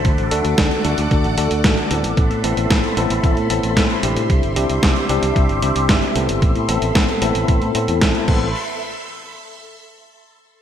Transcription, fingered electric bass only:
X:1
M:4/4
L:1/16
Q:1/4=113
K:Ador
V:1 name="Fingered electric bass" clef=bass
D,, A,,, D,, D,, D,, z D,, D,, D,, A,,, D,, D,, A,,, z D,, A,,, | A,,, A,, A,,, A,,, A,,, z A,,, A,,, A,,, A,, A,,, A,,, A,, z A,,, A,, | C,, G,,, C,, C,, C,, z C,, C,, C,, G,,, C,, C,, G,,, z C,, G,,, | A,,, A,, A,,, A,,, A,,, z A,,, A,,, A,,, A,, A,, E,, A,,, z A,,,2 |
z16 |]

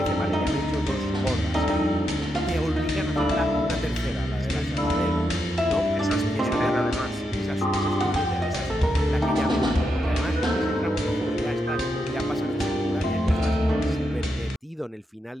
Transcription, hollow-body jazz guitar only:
X:1
M:4/4
L:1/8
Q:"Swing" 1/4=148
K:Fmix
V:1 name="Hollow-body jazz guitar"
[Cc] [Ee] [Ee] z [Cc]3 [Ee] | [Ee] z2 [Ff]2 [Ee]2 [Dd] | [=E=e]2 z6 | z3 [=E=e]2 [Dd]2 [Cc] |
[Dd]2 z4 z _g | g e (3c A B A E z2 | z [E,A,D]3 z4 | z6 [DG]2 |
z3 [E,A,D] z4 |]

